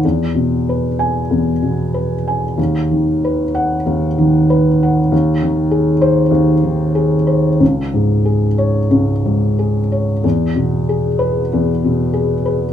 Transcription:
<<
  \new Staff \with { instrumentName = "Felt piano" } { \time 4/4 \key e \major \tempo 4 = 94 r4. gis''4 r4. | r4. fis''4 r4. | r4. bis'4 r4. | r4. cis''4 r4. |
r4. b'4 r4. | }
  \new Staff \with { instrumentName = "Felt piano" } { \clef bass \time 4/4 \key e \major e,8 b,8 b'4 e,8 b,8 b'8 gis''8 | dis,8 dis8 b'4 dis,8 dis8 b'8 fis''8 | dis,8 dis8 gis'4 dis,8 dis8 gis'8 bis'8 | cis,8 gis,8 gis'4 cis,8 gis,8 gis'8 cis''8 |
e,8 b,8 gis'4 e,8 b,8 gis'8 b'8 | }
>>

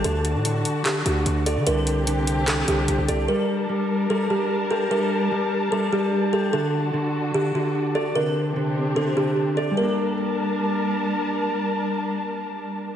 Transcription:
<<
  \new Staff \with { instrumentName = "Kalimba" } { \time 4/4 \key g \minor \tempo 4 = 148 a'2 g'8 fis'4 a'8 | bes'2 a'8 g'4 a'8 | bes'2 a'8 g'4 a'8 | bes'2 a'8 g'4 a'8 |
a'2 g'8 fis'4 a'8 | bes'2 a'8 g'4 a'8 | bes'2. r4 | r1 | }
  \new Staff \with { instrumentName = "String section" } { \time 4/4 \key g \minor <d d' fis' a''>1 | <c c' d' g'>1 | <g bes' a''>1~ | <g bes' a''>1 |
<d fis'>1 | <c c' d' g'>1 | <g d' bes' a''>1~ | <g d' bes' a''>1 | }
  \new Staff \with { instrumentName = "Clean electric guitar" } { \clef bass \time 4/4 \key g \minor d4 d4 d8 d4 d''8 | d4 d4 d8 d4 d''8 | g4 g4 g8 g4 g'8 | g4 g4 g8 g4 g'8 |
d4 d4 d8 d4 d''8 | d4 d4 d8 d4 d''8 | <g bes d'>1~ | <g bes d'>1 | }
  \new Staff \with { instrumentName = "808-style bass" } { \clef bass \time 4/4 \key g \minor d,8. a,8. r4 d,8 d,8. d16 | c,2~ c,8 c,8 c,16 c,16 c,8 | r1 | r1 |
r1 | r1 | r1 | r1 | }
  \new DrumStaff \with { instrumentName = "Drums" } \drummode { \time 4/4 hh8 hh8 hh8 hh8 <hc hh>8 hh8 hh8 hh8 | hh8 hh8 hh8 hh8 <hc hh>8 hh8 hh8 hh8 | r4 r4 r4 r4 | r4 r4 r4 r4 |
r4 r4 r4 r4 | r4 r4 r4 r4 | r4 r4 r4 r4 | r4 r4 r4 r4 | }
>>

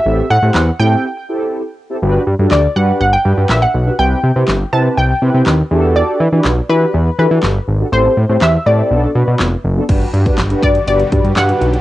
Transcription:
<<
  \new Staff \with { instrumentName = "Synth pluck" } { \time 4/4 \key g \major \tempo 4 = 122 e''8 fis''4 g''2 r8 | r4 d''8 fis''8 fis''16 g''8. e''16 fis''8. | g''4. a''8 g''4 r4 | d''4. b'4 b'4. |
c''4 e''8 d''2 r8 | r4. d''8 d''4 fis''4 | }
  \new Staff \with { instrumentName = "Analog polysynth" } { \time 4/4 \key g \major <c' e' g' a'>8 r16 <c' e' g' c''>8 r16 <c' e' g' a'>8 r8 <c' e' g' a'>8. r8 <c' e' g' a'>16 | <d' fis' g' b'>8 r16 <d' fis' g' a'>8 r16 <d' fis' g' b'>8 r8 <d' fis' g' b'>8. r8 <d' fis' g' b'>16 | <c' e' g' b'>8 r16 <c' e' g' b'>8 r16 <c' e' g' b'>8 r8 <c' e' g' b'>8. r16 <d' fis' g' a'>8~ | <d' fis' g' a'>8 r16 <d' fis' g' b'>8 r16 <d' fis' g' b'>8 r8 <d' fis' g' a'>8. r8 <d' fis' g' a'>16 |
<c' e' g' a'>8 r16 <c' e' g' c''>8 r16 <c' e' g' a'>8 <b d' fis' a'>8 <b d' fis' b'>8. r8 <b d' fis' a'>16 | <d' fis' g' b'>8 r16 <d' fis' g' b'>16 r16 <d' fis' g' b'>8 r16 <d' fis' g' b'>16 r16 <d' fis' g' b'>8 r16 <d' fis' g' b'>8 r16 | }
  \new Staff \with { instrumentName = "Supersaw synth" } { \clef bass \time 4/4 \key g \major r1 | r1 | r1 | r1 |
r1 | <b, d g fis' g'>1 | }
  \new Staff \with { instrumentName = "Analog synth bass" } { \clef bass \time 4/4 \key g \major a,,8 a,16 a,16 e,8 a,8 r2 | g,,8 g,16 g,16 d,8 g,8 g,,8 g,16 g,16 ais,,8 b,,8 | c,8 c16 c16 g,,8 c8 c,8 c16 c16 dis,8 e,8~ | e,8 e16 e16 b,,8 e8 e,8 e16 e16 g,,8 gis,,8 |
a,,8 a,16 a,16 e,8 a,8 b,,8 b,16 b,16 f,,8 fis,,8 | g,,8 g,8 g,,8 g,8 g,,8 g,16 g,16 g,8 b,,8 | }
  \new DrumStaff \with { instrumentName = "Drums" } \drummode { \time 4/4 r4 <hc sn>4 r4 r4 | r4 <hc sn>4 r4 <hc sn>4 | r4 <hc sn>4 r4 <hc sn>4 | r4 <hc sn>4 r4 <hc sn>4 |
r4 <hc sn>4 r4 <hc sn>4 | <cymc hh bd>16 hh16 hh16 <hh bd>16 <hc hh sn>16 hh16 <hh bd>16 hh16 hh16 hh16 <hh bd>16 hh16 <hc hh sn>16 hh16 hh16 hh16 | }
>>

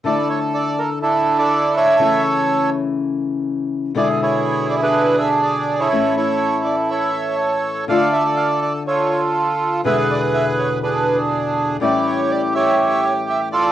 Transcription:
<<
  \new Staff \with { instrumentName = "Bandoneon" } { \time 4/4 \key d \minor \tempo 4 = 122 << { d''8 cis''8 d''8 bes'8 a'8. d''8. e''8~ | e''8 r2. r8 | d''8 cis''4 d''16 b'8. e''8 d''8. cis''16~ | cis''8 cis''4 d''8 e''4 r4 |
f''8 e''8 f''8 d''8 cis''8. r4 r16 | e''8 d''8 e''8 cis''8 b'8. r4 r16 | d''8 cis''8 d''8 e''4 cis''8 e''8 d''8 | } \\ { a'2 <d' e'>8. a'8. <a' cis''>8~ | <a' cis''>4. r2 r8 | gis'8 <e' gis'>4~ <e' gis'>16 <d' gis'>4~ <d' gis'>16 gis'8. <e' a'>16~ | <e' a'>8 <e' a'>4. <a' cis''>2 |
<a' d''>2 <f' a'>2 | <gis' b'>2 <d' gis'>2 | g'4. <g' cis''>2 <f' a'>8 | } >> }
  \new Staff \with { instrumentName = "Nylon-string guitar" } { \time 4/4 \key d \minor <d a d' e'>1 | <cis e a cis' e'>1 | <b, d gis b e'>1 | <a, e a cis' e'>1 |
<d a d' f'>1 | <e, b, d gis b e'>1 | <a, e g cis' e'>1 | }
>>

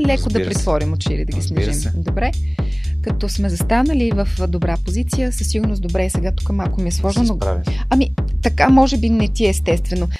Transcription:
<<
  \new Staff \with { instrumentName = "Sub bass" } { \clef bass \time 4/4 \key d \lydian \tempo 4 = 118 r16 fis,16 fis,8 r8 fis,8 r8 fis,8 r8 e,8 | r16 d,16 d,8 r8 d,8 r8 d,8 r8 c,8 | r16 d,16 d,8 r8 d,8 r8 d,8 r8 c,8 | r16 d,16 d,8 r8 d,8 r8 d,8 r8 c,8 |
r16 d,16 d,8 r8 d,8 r8 d,8 r8 c,8 | }
  \new DrumStaff \with { instrumentName = "Drums" } \drummode { \time 4/4 bd8 hho8 bd16 hho16 hho8 bd8 hho8 bd8 hho8 | bd8 hho8 bd16 hho16 hho8 bd8 hho8 bd8 hho8 | bd8 hho8 bd16 hho16 hho8 bd8 hho8 bd8 hho8 | bd8 hho8 bd16 hho16 hho8 bd8 hho8 bd8 hho8 |
bd8 hho8 bd16 hho16 hho8 bd8 hho8 bd8 hho8 | }
>>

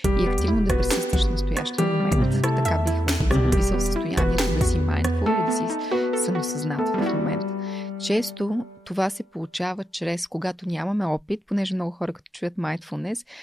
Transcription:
<<
  \new Staff \with { instrumentName = "Synth pluck" } { \time 4/4 \key e \minor \tempo 4 = 138 g8 b8 e'8 fis'8 g'8 fis'4 b8 | e8 g8 c'8 e'8 e''8 e'4 g8 | g8 b8 e'8 fis'8 g'8 fis'4 b8 | a8 b8 dis'8 fis'8 a'8 fis'4 b8 |
<g b e' fis'>1~ | <g b e' fis'>1 | }
  \new Staff \with { instrumentName = "Grand piano" } { \time 4/4 \key e \minor <g g'>4 r8 <b b'>2~ <b b'>8 | <g g'>4 r8 <a a'>2 <g g'>8 | <g g'>4 r8 <b b'>2~ <b b'>8 | <a a'>4 r8 <b b'>2 <a a'>8 |
g2. r4 | r1 | }
  \new Staff \with { instrumentName = "808-style bass" } { \clef bass \time 4/4 \key e \minor e,,8. e,16. e,,16. e,,8 r8 g,,4 r8 | r8. c4~ c16 e,4~ e,16 c,8. | e,,8 dis,,16 e,,16 r8 e,,8. b,,16 e,4. | r1 |
r1 | r1 | }
  \new DrumStaff \with { instrumentName = "Drums" } \drummode { \time 4/4 <hh bd>8. hh16 r8 <hh bd ss>8 <hh sn>8 <hh bd>8 r8 <hh ss>8 | hh8. <hh bd>16 r8 <hh ss>8 hh8 hh8 <hh sn>16 bd16 ss8 | <hh bd>8. hh16 r8 <hh bd ss>8 <hh sn>8 <hh bd>8 r8 <hh ss>8 | r4 r4 r4 r4 |
r4 r4 r4 r4 | r4 r4 r4 r4 | }
>>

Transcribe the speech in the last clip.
и активно да присъстваш в настоящия момент. Мгм. Така бих описал състоянието да си mindful или да си самосъзнат в момента. Често това се получава чрез, когато нямаме опит, понеже много хора като чуят mindfulness,